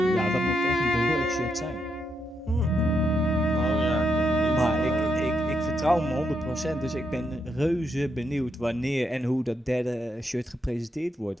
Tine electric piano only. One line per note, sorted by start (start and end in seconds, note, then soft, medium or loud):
0.00 0.43 F#3 soft
0.00 0.43 C4 medium
0.00 0.43 G#4 soft
0.00 0.43 C5 soft
0.47 2.62 C#4 soft
1.16 2.62 C5 soft
1.16 2.62 C#5 soft
1.16 2.63 F5 soft
2.47 6.92 D#2 soft
2.55 6.99 A#2 soft
2.63 7.07 D#3 soft
2.70 7.15 F#3 soft
2.78 7.22 A#3 soft
2.85 7.29 C#4 soft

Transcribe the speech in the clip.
Ja, dat moet echt een behoorlijk shirt zijn. hm. Nou ja, ik ben benieuwd. Maar ik, ik, ik vertrouw hem 100%, dus ik ben reuze benieuwd wanneer en hoe dat derde shirt gepresenteerd wordt.